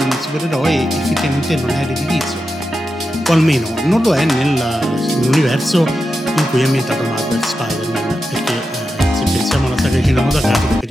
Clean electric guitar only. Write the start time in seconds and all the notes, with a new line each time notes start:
0.00 C#4 D#4 F4 G#4
0.38 muted clean electric guitar stroke
0.52 muted clean electric guitar stroke
0.64 D#4 F4 G#4
1.42 muted clean electric guitar stroke
1.69 D#4 F4 G#4
1.95 muted clean electric guitar stroke
2.08 D#4 F4 G#4
2.47 muted clean electric guitar stroke
2.61 muted clean electric guitar stroke
2.73 D#4 F4 G#4
3.51 muted clean electric guitar stroke
3.77 D#4 F4 G#4
4.04 muted clean electric guitar stroke
4.17 D#4 F4 G#4
4.30 G5
4.56 F5, muted clean electric guitar stroke
4.69 muted clean electric guitar stroke
4.82 C#4 D#4 F4 G#4
5.60 muted clean electric guitar stroke
5.86 C#4 D#4 F4 G#4
6.13 muted clean electric guitar stroke
6.26 C#4 D#4 F4 G#4
6.64 muted clean electric guitar stroke
6.78 muted clean electric guitar stroke
6.91 C#4 D#4 F4 G#4
7.69 muted clean electric guitar stroke
7.95 C#4 D#4 F4 G#4
8.21 muted clean electric guitar stroke
8.35 C#4 D#4 F4 G#4
8.48 D#5
8.73 muted clean electric guitar stroke
8.87 muted clean electric guitar stroke
8.99 C4 D#4 F4 G#4
9.39 muted clean electric guitar stroke
9.51 muted clean electric guitar stroke
10.17 C4 D#4 F4 G#4
10.44 muted clean electric guitar stroke
10.56 muted clean electric guitar stroke
10.69 muted clean electric guitar stroke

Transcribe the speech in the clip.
il supereroe effettivamente non è redditizio, o almeno non lo è nell'universo in cui è ambientato Marvel Spider-Man, perché eh, se pensiamo alla saga cinematografica, per